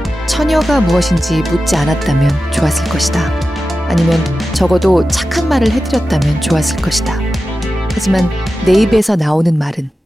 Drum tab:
HH |x-x-x-x-x-x-x-x-|x-x-x-x-x-x-x-x-|x-x-x-x-x-x-x-x-|x-x-x-x-x-x-x-x-|
SD |----o-------o---|----o----o--oo-o|o---o---o---o---|o---o---o---o---|
T2 |----------------|--------------o-|----------------|----------------|
BD |o-------o-------|o------oo-------|o---o---o---o---|o---o---o---o---|